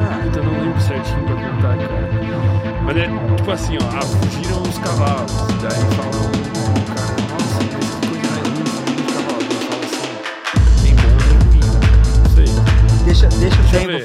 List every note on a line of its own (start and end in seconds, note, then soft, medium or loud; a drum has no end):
0.00 10.14 E4 medium
0.00 10.14 C5 medium
0.00 10.14 A5 medium
0.11 0.16 A3 loud
0.21 0.33 A1 medium
0.32 0.35 A2 medium
0.42 0.48 A2 loud
0.53 0.65 A3 medium
0.63 0.72 A2 medium
0.74 0.83 G2 loud
0.84 0.88 G2 medium
0.95 1.01 A3 loud
1.06 1.18 A1 medium
1.16 1.20 A2 medium
1.27 1.33 A2 loud
1.37 1.49 A3 medium
1.48 1.57 A2 medium
1.58 1.67 G2 loud
1.69 1.72 G2 medium
1.79 1.85 A3 loud
1.90 2.02 A1 medium
2.01 2.04 A2 medium
2.11 2.17 A2 loud
2.22 2.34 A3 medium
2.32 2.41 A2 medium
2.43 2.52 G2 loud
2.53 2.57 G2 medium
2.64 2.70 A3 loud
2.75 2.87 A1 medium
2.85 2.89 A2 medium
2.96 3.02 A2 loud
3.06 3.18 A3 medium
3.17 3.26 A2 medium
3.28 3.36 G2 loud
3.38 3.41 G2 medium
3.49 3.54 A3 loud
3.59 3.71 A1 medium
3.70 3.73 A2 medium
3.80 10.14 A2 medium
3.80 3.86 A2 loud
3.80 10.14 A3 medium
3.80 kick loud
3.80 snare soft
3.80 closed hi-hat medium
3.80 riser medium
3.91 4.03 A3 medium
3.91 closed hi-hat medium
4.01 4.10 A1 medium
4.01 4.10 A2 medium
4.01 open hi-hat loud
4.12 4.21 A1 medium
4.12 4.21 G2 loud
4.12 closed hi-hat medium
4.22 4.26 G2 medium
4.22 kick loud
4.22 snare medium
4.22 closed hi-hat loud
4.33 4.39 A3 loud
4.33 closed hi-hat medium
4.44 4.56 A1 medium
4.44 4.52 A1 medium
4.44 open hi-hat medium
4.54 4.63 A1 medium
4.54 4.58 A2 medium
4.54 closed hi-hat medium
4.65 4.70 A2 loud
4.65 kick loud
4.65 snare medium
4.65 closed hi-hat loud
4.75 4.87 A3 medium
4.75 closed hi-hat medium
4.86 4.95 A2 medium
4.86 4.95 A2 loud
4.86 open hi-hat loud
4.96 5.05 A1 medium
4.96 5.05 G2 loud
4.96 closed hi-hat soft
5.07 kick loud
5.07 snare medium
5.07 closed hi-hat medium
5.18 5.26 A1 medium
5.18 5.23 A3 loud
5.18 closed hi-hat medium
5.28 5.40 A1 medium
5.28 open hi-hat loud
5.39 5.47 A1 medium
5.39 5.42 A2 medium
5.39 closed hi-hat medium
5.49 5.55 A2 loud
5.49 kick loud
5.49 snare medium
5.49 closed hi-hat medium
5.60 5.72 A3 medium
5.60 closed hi-hat medium
5.70 5.79 A2 medium
5.70 open hi-hat loud
5.81 5.90 G2 loud
5.81 5.90 A2 medium
5.81 closed hi-hat medium
5.91 5.95 G2 medium
5.91 kick loud
5.91 snare medium
5.91 closed hi-hat loud
6.02 6.08 A3 loud
6.02 closed hi-hat medium
6.12 6.25 A1 medium
6.12 6.21 A2 medium
6.12 open hi-hat medium
6.23 6.32 A1 medium
6.23 6.27 A2 medium
6.23 closed hi-hat medium
6.34 6.40 A2 loud
6.34 kick loud
6.34 snare medium
6.34 closed hi-hat loud
6.44 6.56 A3 medium
6.44 closed hi-hat medium
6.55 6.64 A2 medium
6.55 open hi-hat loud
6.65 6.74 G1 medium
6.65 6.74 G2 loud
6.65 closed hi-hat medium
6.76 6.79 G2 medium
6.76 kick loud
6.76 snare medium
6.76 closed hi-hat medium
6.86 6.95 G1 medium
6.86 6.92 A3 loud
6.86 closed hi-hat medium
6.97 7.09 A1 medium
6.97 open hi-hat loud
7.08 7.16 G1 medium
7.08 7.11 A2 medium
7.08 closed hi-hat medium
7.18 7.24 A2 loud
7.18 kick loud
7.18 snare medium
7.18 closed hi-hat loud
7.29 7.41 A3 medium
7.29 closed hi-hat medium
7.39 7.48 A1 medium
7.39 7.48 A2 medium
7.39 snare medium
7.39 open hi-hat loud
7.50 7.59 A1 medium
7.50 7.59 G2 loud
7.50 closed hi-hat medium
7.60 7.64 G2 medium
7.60 kick loud
7.60 snare medium
7.60 closed hi-hat medium
7.71 7.77 A3 loud
7.71 closed hi-hat medium
7.81 7.90 A1 medium
7.81 7.94 A1 medium
7.81 snare medium
7.81 open hi-hat loud
7.92 8.01 A1 medium
7.92 7.96 A2 medium
7.92 closed hi-hat medium
8.03 8.09 A2 loud
8.03 kick loud
8.03 snare medium
8.03 closed hi-hat loud
8.13 8.25 A3 medium
8.13 closed hi-hat medium
8.24 8.33 A2 loud
8.24 8.33 A2 medium
8.24 snare medium
8.24 open hi-hat loud
8.34 8.43 A1 medium
8.34 8.43 G2 loud
8.34 closed hi-hat medium
8.45 8.48 G2 medium
8.45 kick loud
8.45 snare medium
8.45 closed hi-hat loud
8.56 8.64 A1 medium
8.56 8.61 A3 loud
8.56 closed hi-hat medium
8.66 8.78 A1 medium
8.66 snare medium
8.66 open hi-hat loud
8.77 8.85 A1 medium
8.77 8.80 A2 medium
8.77 closed hi-hat medium
8.87 8.93 A2 loud
8.87 kick loud
8.87 snare medium
8.87 closed hi-hat medium
8.98 9.10 A3 medium
8.98 snare medium
8.98 closed hi-hat medium
9.08 9.17 A2 loud
9.08 9.17 A2 medium
9.08 snare loud
9.08 open hi-hat loud
9.19 9.28 G2 loud
9.19 9.28 A2 medium
9.19 snare medium
9.19 closed hi-hat medium
9.29 9.33 G2 medium
9.29 kick loud
9.29 snare loud
9.29 closed hi-hat loud
9.40 9.46 A3 loud
9.40 snare medium
9.40 closed hi-hat medium
9.51 9.63 A1 medium
9.51 9.59 A2 loud
9.51 snare loud
9.51 open hi-hat loud
9.61 9.70 A1 medium
9.61 9.65 A2 medium
9.61 snare medium
9.61 closed hi-hat medium
9.72 9.78 A2 loud
9.72 kick loud
9.72 snare loud
9.72 closed hi-hat loud
9.82 9.88 A3 medium
9.82 snare medium
9.82 closed hi-hat medium
9.93 10.02 A1 medium
9.93 9.99 A2 loud
9.93 snare loud
9.93 open hi-hat loud
10.04 10.12 G1 medium
10.04 10.09 A2 medium
10.04 snare medium
10.04 closed hi-hat soft
10.25 clap medium
10.46 clap loud
10.56 13.84 A2 medium
10.56 10.62 A2 loud
10.56 13.84 A3 medium
10.56 13.84 E4 medium
10.56 kick loud
10.56 closed hi-hat medium
10.56 crash loud
10.56 impact medium
10.67 10.70 A1 loud
10.67 cross-stick medium
10.67 closed hi-hat medium
10.77 10.86 A1 loud
10.77 10.81 A2 medium
10.77 13.84 A5 medium
10.77 open hi-hat loud
10.88 10.97 A1 medium
10.88 10.94 A#2 medium
10.88 closed hi-hat medium
10.99 11.11 G2 loud
10.99 kick loud
10.99 cross-stick medium
10.99 clap loud
10.99 closed hi-hat medium
11.09 11.21 A2 loud
11.09 13.84 C5 medium
11.09 closed hi-hat medium
11.20 11.28 A1 loud
11.20 11.25 C3 loud
11.20 clap medium
11.20 open hi-hat medium
11.30 11.39 A1 medium
11.30 cross-stick medium
11.30 closed hi-hat medium
11.41 11.47 A2 loud
11.41 kick loud
11.41 closed hi-hat medium
11.51 11.55 A1 loud
11.51 closed hi-hat medium
11.62 11.65 A2 medium
11.62 11.71 A2 medium
11.62 cross-stick medium
11.62 open hi-hat loud
11.73 11.81 A1 medium
11.73 11.78 A#2 medium
11.73 closed hi-hat medium
11.83 11.95 G2 loud
11.83 kick loud
11.83 clap loud
11.83 closed hi-hat medium
11.94 12.02 A1 medium
11.94 12.06 A2 loud
11.94 cross-stick medium
11.94 closed hi-hat medium
12.04 12.10 C3 loud
12.04 open hi-hat medium
12.15 12.23 A1 medium
12.15 closed hi-hat medium
12.25 12.31 A2 loud
12.25 kick loud
12.25 cross-stick medium
12.25 closed hi-hat medium
12.36 12.39 A1 loud
12.36 closed hi-hat medium
12.46 12.50 A2 medium
12.46 12.55 A2 loud
12.46 open hi-hat loud
12.57 12.66 A2 medium
12.57 12.63 A#2 medium
12.57 cross-stick medium
12.57 closed hi-hat medium
12.67 12.80 G2 loud
12.67 kick loud
12.67 clap loud
12.67 closed hi-hat medium
12.78 12.90 A2 loud
12.78 closed hi-hat medium
12.89 12.97 A2 medium
12.89 12.95 C3 loud
12.89 open hi-hat loud
12.99 13.08 A1 medium
12.99 closed hi-hat medium
13.10 13.16 A2 loud
13.10 kick loud
13.10 closed hi-hat medium
13.20 13.24 A1 loud
13.20 cross-stick medium
13.20 closed hi-hat medium
13.31 13.40 A2 loud
13.31 13.34 A2 medium
13.31 open hi-hat loud
13.41 13.50 G1 medium
13.41 13.47 A#2 medium
13.41 closed hi-hat medium
13.52 13.64 G2 loud
13.52 kick loud
13.52 cross-stick medium
13.52 clap loud
13.52 closed hi-hat medium
13.63 13.71 G1 medium
13.63 13.75 A2 loud
13.63 closed hi-hat medium
13.73 13.79 C3 loud
13.73 open hi-hat loud